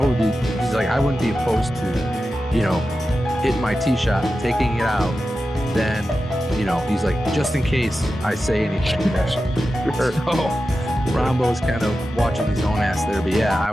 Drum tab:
HH |x-xx--xxx-x-x-xx|x-xxx-xxx-xxx-xx|x-xxx-xxx-x-x-xx|x-xxx-xxx-xxx-xx|
SD |----o-------o---|----o------oo---|----o------oo---|----o------oo---|
BD |o---o-----o-----|o---o-----o-----|o---o-----o-----|o---o-----o-----|

HH |x-xxx-xxx-x-x-xx|x-xxx-xx--------|x-x-x-x-x-x-x-x-|x-x-x-x-x-x-x-x-|
SD |----o-------o---|----o---------o-|----o-------o---|----o-------oo--|
BD |o---o-----o-----|o---o---o---o---|o--o-o----------|o--o-o----o-----|

HH |x-x-x-x-x-x-x-x-|
SD |----o-------o---|
BD |o--o-o----------|